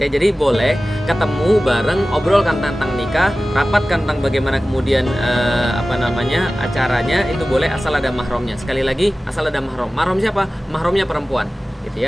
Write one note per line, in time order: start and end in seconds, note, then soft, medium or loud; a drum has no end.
0.52 0.74 G#2 medium
0.52 1.34 G#2 medium
0.52 2.47 A#3 medium
0.52 2.47 D#4 medium
0.52 1.12 D#4 medium
0.52 2.48 G#4 soft
0.52 2.48 D#5 medium
0.82 1.02 G#2 medium
1.10 1.31 G#2 medium
1.10 1.66 F#4 medium
1.38 1.59 G#2 medium
1.67 1.87 G#2 medium
1.67 1.97 G#4 medium
1.95 2.15 F#2 medium
1.95 2.23 F#4 medium
2.23 2.44 G#2 medium
2.23 2.82 E4 medium
2.50 2.92 G#2 medium
2.50 3.32 G#2 medium
2.50 4.73 C#4 medium
2.50 4.74 E4 medium
2.50 4.74 G#4 medium
2.50 4.75 D#5 medium
2.80 3.10 F#4 medium
3.08 3.29 G#2 medium
3.08 3.38 E4 medium
3.36 3.57 G#2 medium
3.36 4.21 G#4 medium
3.65 3.85 G#2 medium
3.93 4.14 G#2 loud
4.21 4.42 G#2 medium
4.50 4.70 G#2 medium
4.78 4.99 G#2 medium
5.05 5.87 A#2 medium
5.05 5.27 A#2 loud
5.05 7.00 A#3 medium
5.05 5.65 D#4 medium
5.05 7.00 F4 medium
5.05 7.01 G#4 medium
5.05 7.01 C#5 medium
5.22 muted clean electric guitar stroke soft
5.35 5.55 A#2 medium
5.35 5.47 G#3 medium
5.51 5.61 F3 medium
5.63 5.83 A#2 medium
5.63 5.75 G#3 medium
5.63 6.22 F4 medium
5.79 muted clean electric guitar stroke soft
5.91 6.12 A#2 medium
6.07 6.17 G#3 medium
6.20 6.40 A#2 medium
6.20 6.49 G#4 loud
6.20 muted clean electric guitar stroke soft
6.48 6.68 G#2 medium
6.48 6.60 A#3 medium
6.48 6.76 F4 medium
6.64 6.74 A#3 medium
6.76 6.97 A#2 medium
6.76 6.89 C#4 medium
6.76 7.34 F4 medium
7.04 7.25 C#2 medium
7.04 7.31 A#3 soft
7.04 7.33 F4 soft
7.04 7.33 G#4 soft
7.04 7.33 C#5 soft
7.04 muted clean electric guitar stroke soft
7.21 7.30 C#4 medium
7.32 7.53 D#2 medium
7.32 8.14 D#3 medium
7.32 9.55 A#3 medium
7.32 9.55 D#4 soft
7.32 7.45 D#4 medium
7.32 7.62 F#4 medium
7.32 9.56 F#4 soft
7.32 9.56 D#5 medium
7.61 7.82 D#2 medium
7.61 7.91 G#4 medium
7.61 muted clean electric guitar stroke soft
7.77 7.87 F#3 medium
7.89 8.10 D#2 medium
7.89 8.74 F#4 medium
7.89 muted clean electric guitar stroke soft
8.05 8.15 A#3 medium
8.18 8.38 D#2 medium
8.18 8.30 G#3 medium
8.46 8.66 D#2 medium
8.62 8.72 F#3 medium
8.74 8.95 C#2 medium
8.74 muted clean electric guitar stroke soft
8.90 9.00 G#3 medium
9.03 9.23 D#2 medium
9.03 9.15 A#3 medium
9.31 9.51 C#2 medium
9.31 muted clean electric guitar stroke soft
9.46 9.57 F#3 medium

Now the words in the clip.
ya. Jadi boleh ketemu bareng obrolkan tentang nikah rapatkan tentang bagaimana kemudian eh, apa namanya acaranya itu boleh asal ada mahramnya. Sekali lagi asal ada mahram. Mahram siapa? Mahramnya perempuan gitu